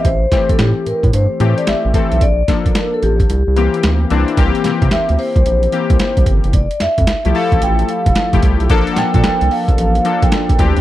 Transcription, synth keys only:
X:1
M:4/4
L:1/16
Q:"Swing 16ths" 1/4=111
K:Cmix
V:1 name="Synth keys"
z2 [E,A,CG]6 z2 [E,A,CG]3 z [E,A,CA]2 | z2 [F,B,DA]6 z2 [E,B,CG]3 z [E,B,CD]2 | [E,B,CG]2 [E,B,CG] [E,B,CG]4- [E,B,CG] z2 [E,B,CG]6 | z4 z [F,A,EG] [F,A,EA]4- [F,A,EA] z2 [F,A,EG]2 z |
[F,B,DA]2 [F,B,DA] [F,B,DA]4- [F,B,DA] z2 [F,B,DA]4 [E,CDG]2 |]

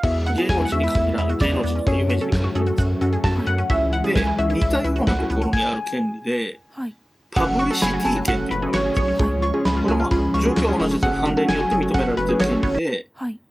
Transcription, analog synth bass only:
X:1
M:4/4
L:1/8
Q:1/4=131
K:F#m
V:1 name="Analog synth bass" clef=bass
E,,2 E,, E,, E,, E,, E,, E,, | F,,2 F,, F,, F,, F,, F,, F,, | C,,2 C,, C,, C,, C,, C,, C,, | z8 |
F,,,2 F,,, F,,, F,,, F,,, G,,, B,,, | C,,2 C,, C,, C,, C,, D,, ^E,,, | F,,,2 F,,, F,,, F,,, F,,, G,,, G,,, |]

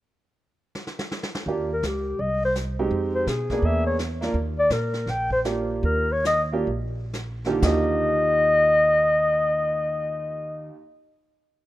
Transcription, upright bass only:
X:1
M:4/4
L:1/8
Q:"Swing" 1/4=162
K:Eb
V:1 name="Upright bass" clef=bass
z8 | E,,2 _D,,2 C,,4 | F,,2 _C,2 =E,,4 | E,,2 B,,2 B,,,4 |
E,,4 B,,,4 | E,,8- | E,,8 |]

